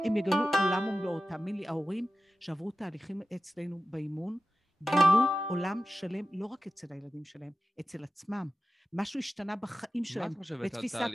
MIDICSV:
0, 0, Header, 1, 2, 480
1, 0, Start_track
1, 0, Tempo, 500000
1, 10287, End_track
2, 0, Start_track
2, 0, Title_t, "Pipa"
2, 0, Program_c, 0, 105
2, 0, Note_on_c, 0, 64, 57
2, 287, Note_off_c, 0, 64, 0
2, 303, Note_on_c, 0, 62, 54
2, 496, Note_off_c, 0, 62, 0
2, 509, Note_on_c, 0, 55, 43
2, 515, Note_on_c, 0, 67, 57
2, 2204, Note_off_c, 0, 67, 0
2, 3374, Note_off_c, 0, 55, 0
2, 4676, Note_on_c, 0, 55, 29
2, 4727, Note_on_c, 0, 62, 31
2, 4768, Note_on_c, 0, 67, 30
2, 4805, Note_off_c, 0, 67, 0
2, 4805, Note_on_c, 0, 67, 49
2, 9423, Note_off_c, 0, 55, 0
2, 9473, Note_off_c, 0, 62, 0
2, 9514, Note_off_c, 0, 67, 0
2, 10287, End_track
0, 0, End_of_file